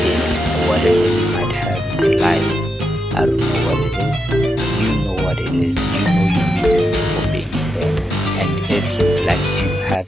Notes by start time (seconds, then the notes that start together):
Already playing: D#3 G3 A#3 C#4 D#4 G4 D#5
0.02 D#2, crash
0.16 D#2, snare, crash
0.30 kick, crash
0.35 F5
0.46 D#2, kick, snare
0.60 D#2 D#3 G3 A#3 D#4 F5
0.73 D#2 D#3 G3 A#3 D#4, snare
0.90 G1, snare
1.02 G#1 G#2 D#3 G#3
1.18 G#1 G#4
1.27 A#4
1.34 G#1 G#2 D#3 G#4
1.50 G#1 F5
1.64 G#1 G#2 D#3
1.76 G#1 D#5
1.92 G#1 G#2 D#3
2.04 G#1 D5
2.18 G#1 C5
2.23 G#2 D#3 G#3
2.36 G#1
2.42 A#4
2.50 G#1 G#2 D#3 C5
2.80 G#1 G#2 D#3 G#4
2.97 G#1
3.11 G#1 G#2 D#3
3.27 A#1
3.38 A#1 A#2 D3 F3
3.56 A#1 A4
3.61 A#4
3.70 A#1 A#2 D3 A4
3.85 A#1
3.94 F5
4.00 A#1 A#2 D3
4.14 A#1 E5
4.28 A#1 A#2 D3
4.43 A#1 D5
4.58 A#1 A#2 D3 F3
4.62 C5
4.72 A#1
4.81 A#4
4.87 A#1 A#2 D3 C5
5.17 A#1 A#2 D3 A#4
5.31 A#1
5.46 A#1 A#2 D3
5.60 G1
5.76 G#1 G#2 D#3 G#3, kick, open hi-hat
5.89 G#1
5.94 D5
5.99 D#5
6.04 G#1 G#2 D#3 G5, open hi-hat
6.19 G#1
6.30 G#5
6.35 G#1 G#2 D#3 G5, snare, open hi-hat
6.49 G#1
6.56 F5
6.64 G#1 G#2 D#3, kick, open hi-hat
6.79 G#1 D#5
6.93 G#1 G#2 D#3 G#3, kick, open hi-hat
7.09 G#1
7.24 G#1 G#2 D#3, kick, open hi-hat
7.54 G#1 G#2 D#3, snare, open hi-hat
7.69 G#1
7.82 F#1 G#2 D#3, open hi-hat
7.97 G1, kick
8.11 G1 G2 D3 G3, open hi-hat
8.26 G1 G4
8.33 A4
8.40 G1 G2 D3 G4, open hi-hat
8.55 G1
8.63 E5
8.70 G1 G2 D3, snare, open hi-hat
8.85 G1 D5
9.00 G1 G2 D3, kick, open hi-hat
9.15 G1 C5
9.29 G1 G2 D3, kick, open hi-hat
9.33 G3
9.44 G1 B4
9.59 G1 G2 D3, kick, open hi-hat
9.87 G1 G2 D3, snare